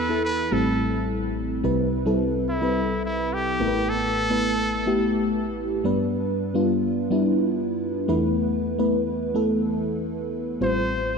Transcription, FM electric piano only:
Already playing: E2 E3 B3 E4 A4
0.09 B3 E4 A4
0.52 A1 A2 G3 A3 C4 E4 A4
1.63 C2 C3 G3 C4 E4 B4
2.06 G3 C4 E4 A4
2.61 G3 C4 E4 B4
3.60 A1 A2 A3 B3 E4 A#4
3.68 B4
4.30 A3 B3 E4 B4
4.86 A3 B3 E4 G4
5.84 G2 G3 B3 D4 B4
6.54 G3 B3 D4 F4
7.10 G3 B3 D4 E4
8.08 E2 E3 A3 B3 E4 B4
8.78 A3 B3 E4 B4
9.34 A3 B3 E4 A4
10.61 A1 A2 G3 C4 F4 C5

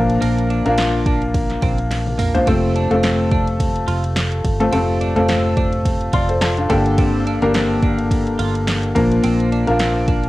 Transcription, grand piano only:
Already playing: A#2 F3 A#3 D4 F4 A#4
0.66 A#3 D4 F4 A#4
2.34 A#3 D4 F4 C5
2.47 C3 A3 C4 F4 A4
2.91 A3 C4 F4 A4
4.60 A3 C4 F4 A4
4.72 C3 A3 C4 F4 A4
5.16 A3 C4 F4 A4
6.13 D5 C6
6.29 A4 C5
6.42 F4 A4 A5
6.58 D4 F4
6.70 G2 D3 A#3 D4 G4 A4 G5
7.42 A#3 D4 G4 A#4
8.95 A#2 F3 A#3 D4 F4 A#4
9.67 A#3 D4 F4 A#4

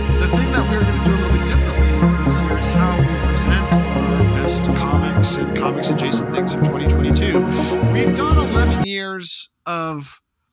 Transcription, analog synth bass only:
0.09 C#2
0.33 F3
0.57 C#3
0.81 G#2
1.05 F3
1.29 C#2
1.54 C#2
1.78 C#2
2.02 F3
2.26 C#3
2.50 G#2
2.74 F3
2.99 C#2
3.23 C#2
3.47 C#2
3.71 F3
3.96 C#3
4.20 G#2
4.44 F3
4.68 C#2
4.93 F2
5.17 G#2
5.41 D#2
5.65 F#3
5.89 D#3
6.13 A#2
6.37 F#3
6.62 D#2
6.86 D#2
7.10 D#2
7.34 F#3
7.59 D#3
7.83 A#2
8.07 F#3
8.31 D#2
8.55 D#2
8.80 D#2

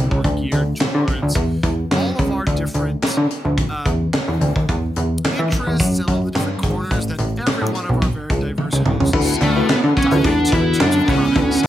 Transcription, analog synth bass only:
0.11 C#2
0.24 D2
0.52 D2
0.80 D3
0.94 D3
1.22 D2
1.35 E2
1.63 E2
1.91 F#2
2.19 C#2
2.47 D2
2.74 D2
3.02 D3
3.17 D3
3.45 D2
3.86 E2
4.28 E2
4.41 D2
4.56 D#2
4.69 E2
4.96 E2
5.24 E3
5.39 E3
5.67 E2
5.80 F#2
6.08 F#2
6.35 G2
6.63 G#1
6.91 A1
7.18 A1
7.46 A2
7.61 A2
7.89 B1
8.30 C#2
8.72 C#2
8.85 C2
9.00 C#2
9.13 D2
9.41 D2
9.69 D3
9.83 D3
10.12 D2
10.25 E2
10.52 E2
10.80 F#2
11.08 C#2
11.36 D2

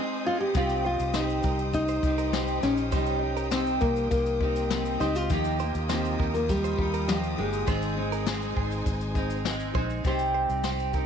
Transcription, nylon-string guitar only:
0.26 F4
0.40 G4
0.57 F4
0.86 F4
1.15 D#4
1.74 D#4
2.63 C#4
3.52 C4
3.81 A#3
4.11 A#3
5.00 D#4
5.16 F4
5.30 D#4
5.89 C4
6.34 A#3
6.50 G3
7.08 G3
7.38 G#3
10.07 C5

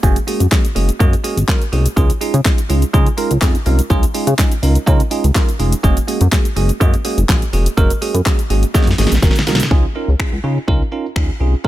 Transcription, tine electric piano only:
0.03 G#3 A#3 C#4 F#4 G#4
0.27 G#3 A#3 C#4 F#4 G#4
0.51 G#3 A#3 C#4 F#4 G#4
0.75 G#3 A#3 C#4 F#4 G#4
1.00 G#3 A#3 C#4 F#4 G#4
1.24 G#3 A#3 C#4 F#4 G#4
1.48 G#3 A#3 C#4 F#4 A#4
1.72 G#3 A#3 C#4 F#4 G#4
1.96 G#3 C#4 D#4 F4 G#4
2.21 G#3 C#4 D#4 F4 G#4
2.45 G#3 C#4 D#4 F4 G#4
2.69 G#3 C#4 D#4 F4 G#4
2.93 G#3 C#4 D#4 F4 G#4
3.17 G#3 C#4 D#4 F4 A#4
3.41 G#3 C#4 D#4 F4 G#4
3.66 G#3 C#4 D#4 F4 A#4
3.90 G#3 C#4 D#4 F4 G#4
4.14 G#3 C#4 D#4 F4 G#4
4.38 G#3 C#4 D#4 F4 G#4
4.62 G#3 C#4 D#4 F4 A#4
4.86 G#3 C#4 D#4 F4 A#4
5.11 G#3 C#4 D#4 F4 G#4
5.35 G#3 C#4 D#4 F4 A#4
5.59 G#3 C#4 D#4 F4 G#4
5.83 G#3 A#3 C#4 F#4 G#4
6.07 G#3 A#3 C#4 F#4 G#4
6.32 G#3 A#3 C#4 F#4 G#4
6.56 G#3 A#3 C#4 F#4 G#4
6.80 G#3 A#3 C#4 F#4 G#4
7.04 G#3 A#3 C#4 F#4 G#4
7.29 G#3 A#3 C#4 F#4 G#4
7.53 G#3 A#3 C#4 F#4 G#4
7.77 G#3 A#3 C#4 F#4 A#4
8.01 G#3 A#3 C#4 F#4 G#4
8.26 G#3 A#3 C#4 F#4 G#4
8.50 G#3 A#3 C#4 F#4 G#4
8.74 G#3 A#3 C#4 F#4 G#4
8.98 G#3 A#3 C#4 F#4 G#4
9.23 G#3 A#3 C#4 F#4 A#4
9.47 G#3 A#3 C#4 F#4 A#4
9.71 C#4 D#4 F4 G#4
9.95 C#4 D#4 F4 A#4
10.19 C#4 D#4 F4 G#4
10.44 C#4 D#4 F4 G#4
10.68 C#4 D#4 F4 A#4
10.92 C#4 D#4 F4 A#4
11.16 C#4 D#4 F4 G#4
11.40 C#4 D#4 F4 G#4
11.64 C#4

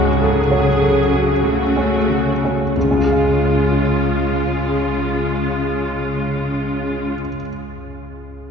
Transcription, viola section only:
Already playing: G#3 F#4
0.20 F#3 G#4
1.42 A3 F#4
2.76 G#3 F4

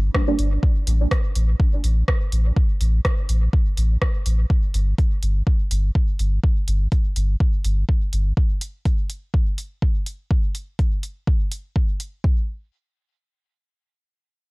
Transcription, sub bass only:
0.39 G1
0.87 A1
1.35 A1
1.84 A1
2.32 A1
2.81 A1
3.29 A1
3.77 A1
4.26 A1
4.74 G1
5.23 G1
5.71 G1
6.19 G1
6.68 G1
7.16 G1
7.64 G1
8.13 G1

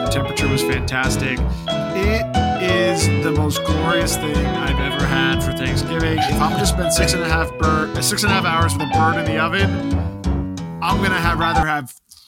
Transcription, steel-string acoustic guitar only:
0.06 E2
0.38 D3 G#3 B3 E4
0.60 B3 E4
0.72 B2
1.03 D3 G#3 B3 E4
1.24 B3 E4
1.37 E2
1.70 D3 G#3 B3 E4
1.90 B3 E4
2.03 B2
2.34 D3 G#3 B3 E4
2.55 B3 E4
2.68 A2
3.00 E3 G3 C#4 E4
3.22 C#4 E4
3.35 E2
3.69 E3 G3 C#4 E4
3.89 C#4 E4
4.01 A2
4.34 E3 G3 C4 E4
4.55 C4 E4
4.67 E2
4.99 E3 G3 C4 E4
5.32 E2
5.66 D3 G#3 B3 E4
5.86 B3 E4
6.00 B2
6.31 D3 G#3 B3 E4
6.51 B3 E4
6.64 E2
6.95 D3 G#3 B3 E4
7.16 B3 E4
7.29 B2
7.63 D3 G#3 B3 E4
7.82 B3 E4
7.95 B2
8.28 D#3 A3 B3 F#4
8.62 F#2
8.93 D#3 A3 B3 F#4
9.13 B3 F#4
9.26 A2
9.59 E3 G3 C#4 E4
9.80 C#4 E4
9.91 G2
10.24 F#2
10.57 E2
10.89 D3 G#3 B3 E4
11.11 B3 E4
11.23 A2
11.55 E3 G3 C#4 E4

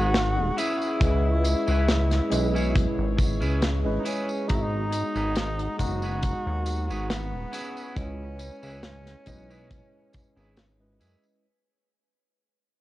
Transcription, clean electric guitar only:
Already playing: D#4 F#4 G#4 B4
0.57 C#4 E4 G#4 B4
1.44 muted clean electric guitar stroke
1.67 C#4 E4 G#4 B4
2.30 muted clean electric guitar stroke
2.54 C#4 E4 G#4 C#5
3.17 muted clean electric guitar stroke
3.40 C#4 E4 G#4 B4
4.04 C#4 E4 G#4 B4
4.91 muted clean electric guitar stroke
5.15 D#4 F#4 G#4 B4
5.78 muted clean electric guitar stroke
6.02 D#4 F#4 G#4 B4
6.65 muted clean electric guitar stroke
6.89 D#4 F#4 G#4 B4
7.52 C#4 E4 G#4 B4
8.39 muted clean electric guitar stroke
8.62 C#4 E4 G#4 B4
9.26 muted clean electric guitar stroke
9.50 C#4 E4 G#4 B4
10.13 muted clean electric guitar stroke
10.36 C#4 E4 G#4 B4
11.00 C#4 E4 G#4 B4

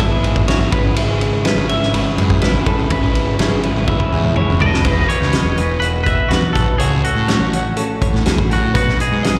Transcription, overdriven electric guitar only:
Already playing: G#2
0.00 E3 G#3 B3 E4
0.47 G#2 E3 G#3 B3 E4
0.71 G#2 C#3 G#3 C#4 E4
0.96 G#2 C#3 G#3 C#4 E4
1.44 C#3 G#3 C#4 E4
1.68 G#3 C#4 E4
1.94 C#3 G#3 C#4 E4
2.41 G#2 C#3 G#3 C#4 E4
2.65 G#3 C#4 E4
2.90 G#2 C#3 G#3 C#4 E4
3.38 C#3 G#3 C#4 E4
3.63 G#3 C#4 E4
3.88 C#3 G#3 C#4 E4
4.36 G#2 C#3 G#3 C#4 E4
4.61 G#3 C#4 E4

